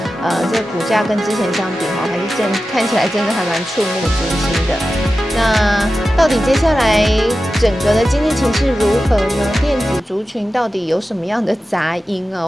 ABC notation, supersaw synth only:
X:1
M:4/4
L:1/8
Q:1/4=120
K:F#m
V:1 name="Supersaw synth"
[B,EGc]3 [B,EGc]3 [B,EGc]2 | [B,Ec]3 [B,EGc]3 [B,EGc]2 | [A,EFc]3 [A,EFc]3 [A,EFc]2 | [EFc]3 [A,EFc]3 [A,EFc]2 |
[B,EGc]3 [B,EGc]3 [B,EG]2 |]